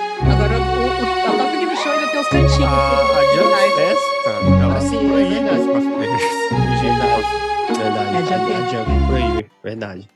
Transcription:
0.00 0.21 G#4 medium
0.00 0.24 G#5 medium
0.24 1.09 C2 medium
0.24 1.10 C3 medium
0.24 1.83 F#4 medium
0.24 1.80 F#5 medium
1.29 2.11 G#3 medium
1.29 2.11 D#4 medium
1.82 2.35 D#5 medium
1.82 2.36 D#6 medium
2.36 3.22 C#2 medium
2.36 3.22 C#3 medium
2.36 4.46 C#5 medium
2.36 4.46 C#6 medium
3.42 4.21 G#3 medium
3.42 4.21 F4 medium
4.45 5.31 F#1 medium
4.45 5.30 F#2 medium
4.45 6.00 C#4 medium
4.45 6.03 C#5 medium
5.50 6.31 A#3 soft
5.50 6.31 F#4 medium
6.03 6.56 A#4 medium
6.03 6.55 A#5 medium
6.56 7.47 B1 medium
6.56 7.48 B2 medium
6.56 7.69 G#4 medium
6.56 7.69 G#5 medium
7.68 8.60 A#3 soft
7.68 8.60 D#4 soft
7.68 8.87 F#4 medium
7.68 8.88 F#5 medium
8.89 9.39 C#2 medium
8.89 9.39 C#3 medium
8.89 9.39 F4 medium
8.89 9.39 F5 medium

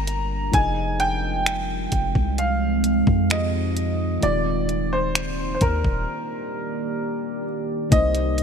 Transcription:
0.00 0.51 G1 loud
0.00 0.48 G3 medium
0.00 0.50 G3 medium
0.00 0.50 D4 medium
0.00 0.49 G4 medium
0.00 0.52 G4 medium
0.00 0.50 A#4 medium
0.00 0.53 A#4 medium
0.00 0.51 D5 medium
0.00 0.51 F5 medium
0.00 0.50 A#5 loud
0.07 closed hi-hat medium
0.51 1.88 F1 loud
0.51 3.25 F3 medium
0.51 4.19 F3 medium
0.51 4.19 G#3 medium
0.51 4.19 C4 medium
0.51 4.19 D#4 medium
0.51 3.27 D#4 medium
0.51 3.26 F4 medium
0.51 1.01 G#5 loud
0.51 kick loud
0.51 closed hi-hat medium
0.56 3.28 G#4 medium
0.56 3.28 D#5 medium
1.00 2.34 G5 loud
1.00 closed hi-hat medium
1.46 finger snap loud
1.46 closed hi-hat medium
1.92 2.14 F1 loud
1.92 kick medium
1.92 closed hi-hat medium
2.15 3.04 C2 medium
2.15 kick medium
2.38 3.27 F5 medium
2.38 closed hi-hat medium
2.84 closed hi-hat medium
3.07 4.19 F2 loud
3.07 kick medium
3.30 4.22 F3 soft
3.30 4.22 F4 soft
3.30 4.23 G4 soft
3.30 4.24 G#4 soft
3.30 4.26 D#5 medium
3.30 4.24 D#5 medium
3.30 finger snap loud
3.30 closed hi-hat medium
3.77 closed hi-hat medium
4.21 5.57 D#1 loud
4.21 7.87 D#3 medium
4.21 7.88 D#3 medium
4.21 7.88 A#3 medium
4.21 7.88 D#4 medium
4.21 7.88 F4 medium
4.21 7.88 G4 medium
4.21 7.88 D5 medium
4.21 4.94 D5 medium
4.21 closed hi-hat medium
4.25 7.89 G4 medium
4.25 7.90 D5 medium
4.69 closed hi-hat medium
4.93 5.53 C5 medium
5.15 finger snap loud
5.15 closed hi-hat medium
5.55 5.61 C5 medium
5.61 5.84 D#2 loud
5.61 7.42 A#4 medium
5.61 kick medium
5.61 closed hi-hat medium
5.84 6.07 D#1 loud
5.84 kick medium
7.90 8.43 C2 loud
7.90 8.43 C3 medium
7.90 8.43 C4 medium
7.90 8.43 D#4 medium
7.90 8.43 D#5 loud
7.90 kick loud
7.90 closed hi-hat medium
7.94 8.43 A#4 medium
7.94 8.43 C5 medium
8.15 closed hi-hat soft
8.38 closed hi-hat medium

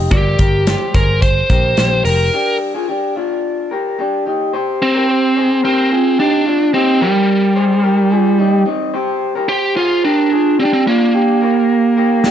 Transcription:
0.00 0.12 D#4 medium
0.00 0.12 G4 medium
0.11 0.35 G1 loud
0.11 0.97 G4 medium
0.11 0.38 A#4 medium
0.11 0.39 D5 medium
0.11 kick medium
0.11 closed hi-hat medium
0.39 0.75 G1 medium
0.39 0.67 G4 medium
0.39 0.67 A#4 medium
0.39 kick medium
0.39 closed hi-hat medium
0.67 0.95 G4 medium
0.67 0.94 C5 medium
0.67 snare loud
0.67 closed hi-hat medium
0.94 1.42 G1 medium
0.94 1.47 G#4 medium
0.94 1.20 A#4 medium
0.94 1.47 C5 medium
0.94 kick medium
0.94 closed hi-hat medium
1.22 2.04 C5 medium
1.22 kick medium
1.22 closed hi-hat medium
1.50 1.73 A#1 medium
1.50 1.77 G4 medium
1.50 1.77 A#4 medium
1.50 kick medium
1.50 closed hi-hat medium
1.77 2.01 A#1 medium
1.77 2.05 G4 medium
1.77 2.05 C5 medium
1.77 snare loud
1.77 closed hi-hat medium
2.05 2.29 F1 medium
2.05 2.32 G4 medium
2.05 2.56 A#4 medium
2.05 2.33 A#4 medium
2.05 open hi-hat medium
2.33 2.72 D4 medium
2.33 2.72 G4 medium
2.75 2.89 F4 medium
2.75 2.88 G#4 medium
2.89 3.16 D4 medium
2.89 3.16 G4 medium
3.16 3.68 D4 medium
3.16 3.68 F4 medium
3.71 3.98 G4 medium
3.71 3.99 A#4 medium
3.99 4.27 D4 medium
3.99 4.25 G4 medium
4.26 4.54 D#4 medium
4.26 4.53 G4 medium
4.53 4.93 G4 medium
4.53 4.92 C5 loud
4.82 5.60 C4 loud
4.95 5.08 G4 medium
4.95 5.08 A#4 medium
5.08 5.36 G4 medium
5.08 5.35 C5 medium
5.36 5.64 G#4 medium
5.36 5.63 C5 medium
5.64 6.19 C4 loud
5.64 5.91 G4 medium
5.64 5.91 A#4 medium
5.91 6.19 F4 medium
5.91 6.18 G#4 medium
6.19 6.70 D4 loud
6.19 6.47 D#4 medium
6.19 6.46 G4 medium
6.46 6.74 D4 medium
6.46 6.73 F4 medium
6.74 7.02 C4 loud
6.74 7.01 D#4 medium
6.74 7.00 G4 medium
7.01 8.62 G3 medium
7.01 7.53 G4 medium
7.01 7.53 A#4 medium
7.56 7.84 G#4 medium
7.56 7.83 C5 medium
7.83 8.10 G4 medium
7.83 8.11 A#4 medium
8.11 8.39 F4 medium
8.11 8.38 G#4 medium
8.39 8.65 D#4 medium
8.39 8.66 G4 medium
8.66 8.94 C4 medium
8.66 8.94 D#4 medium
8.94 9.33 G4 medium
8.94 9.32 C5 loud
9.35 9.48 G4 medium
9.35 9.48 A#4 medium
9.49 9.76 G4 loud
9.49 9.77 G4 medium
9.49 9.75 C5 medium
9.76 10.02 F4 loud
9.76 10.04 G#4 medium
9.76 10.03 C5 medium
10.04 10.55 D4 medium
10.04 10.31 G4 medium
10.04 10.31 A#4 medium
10.32 10.59 F4 medium
10.32 10.59 G#4 medium
10.59 10.65 C4 loud
10.59 10.86 D4 medium
10.59 10.86 G4 medium
10.65 10.72 D4 medium
10.73 10.87 C4 loud
10.87 12.31 A#3 medium
10.87 11.14 D4 medium
10.87 11.14 F4 medium
11.14 11.42 D4 medium
11.14 11.42 G4 loud
11.42 11.94 G4 medium
11.42 11.93 A#4 medium
11.97 12.23 G4 medium
11.97 12.24 A#4 medium
12.24 12.31 D4 medium
12.24 12.31 G4 medium
12.24 snare medium

